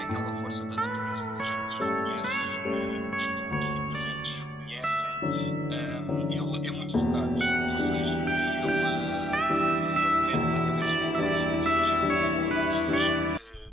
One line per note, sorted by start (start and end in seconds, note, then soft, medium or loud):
0.00 0.10 E3 soft
0.00 0.11 G3 soft
0.00 0.11 D4 soft
0.00 0.77 A4 medium
0.09 3.46 A2 medium
0.78 1.26 B4 medium
1.26 1.41 A4 medium
1.40 1.82 C#5 medium
1.80 2.62 G3 soft
1.80 2.62 A3 soft
1.80 2.62 C#4 soft
1.80 2.24 A4 medium
2.24 3.11 C#5 medium
2.65 3.47 G3 soft
2.65 3.47 A3 soft
2.65 3.48 C#4 soft
3.13 3.51 C#5 medium
3.51 6.89 D2 medium
3.51 3.94 C#5 medium
3.95 4.82 D5 medium
4.84 6.49 E5 medium
5.22 6.05 D3 soft
5.22 6.05 E3 soft
5.22 6.05 F#3 soft
5.22 6.06 C#4 soft
6.08 6.91 D3 soft
6.08 6.91 E3 soft
6.08 6.91 F#3 soft
6.08 6.91 C#4 soft
6.94 10.31 E1 medium
6.94 10.31 E2 medium
6.94 13.38 E2 medium
6.94 13.38 E3 medium
6.94 13.38 D4 medium
6.94 9.52 G4 loud
6.94 13.38 G4 medium
6.94 10.32 E5 medium
7.41 8.26 F#5 loud
7.78 8.61 E3 soft
7.78 8.61 G3 soft
7.78 8.62 D4 medium
8.27 8.67 G5 loud
8.64 9.47 E3 medium
8.64 9.47 G3 soft
8.64 9.47 D4 medium
8.68 9.32 G5 loud
9.33 9.90 E5 medium
9.49 10.32 E3 soft
9.49 10.32 G3 soft
9.49 10.32 D4 medium
9.49 13.38 E4 medium
9.96 10.75 E5 loud
10.33 13.38 E1 medium
10.33 13.38 E2 medium
10.33 13.38 E5 medium
10.82 11.14 D5 medium
11.15 12.00 E3 soft
11.15 12.01 G3 soft
11.15 11.20 E5 medium
11.19 12.01 D4 medium
11.19 11.64 D5 medium
11.66 12.07 E5 loud
12.02 12.85 E3 medium
12.02 12.85 G3 medium
12.02 12.85 D4 medium
12.10 12.50 C#5 medium
12.51 12.92 B4 medium
12.87 13.38 E3 soft
12.87 13.38 G3 soft
12.87 13.38 D4 medium
12.93 13.38 D5 medium